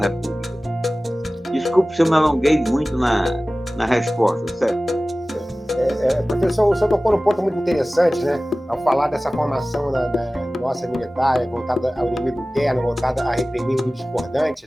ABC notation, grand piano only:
X:1
M:4/4
L:1/8
Q:1/4=148
K:Fphr
V:1 name="Grand piano"
[F,Ff] [B,Bc]2 [F,Ff]2 [B,Bc]2 [F,Ff] | [F,Ff]2 [=A,=Ac]2 [F,Ff] [A,Ac]2 [F,Ff]- | [F,Ff] [B,Bc]2 [F,Ff]2 [B,Bc]2 [F,Ff] | [F,Ff]2 [=A,=Ac]2 [F,Ff] [A,Ac]2 [F,Ff] |
z [Fff']2 [Ccc']2 [F,Ff]2 [Ccc'] | [F,Ff] [Ccc']2 [F,Ff]2 [=A,=A=a] [Ccc'] [B,Bb]- | [B,Bb] [Fff']2 [Ccc']2 [F,Ff]2 [Ccc'] | [F,Ff] [Ccc']2 [F,Ff]2 [=A,=A=a] [Ccc'] [B,Bb]- |
[B,Bb] [Fff']2 [Ccc']2 [F,Ff]2 [Ccc'] |]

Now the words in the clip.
República. Desculpe se eu me alonguei muito na, na resposta, certo? É, é, professor, o senhor tocou num ponto muito interessante, né? Ao falar dessa formação da, da nossa militar, voltada ao inimigo interno, voltada a reprimir o discordante,